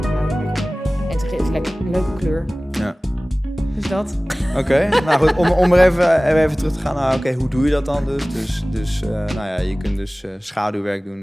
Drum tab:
HH |xxxoxxxo|xxxxxxxx|xxxxxxxx|xxxxxxxx|
CP |--x---x-|--x---x-|--x---x-|--x---x-|
SD |--o---o-|--o---o-|--o---o-|--o---o-|
BD |o--ooo-o|o--ooo-o|o--ooo--|o--ooo-o|

HH |xxxx----|
CP |--x-----|
SD |--o-o---|
BD |o--oo---|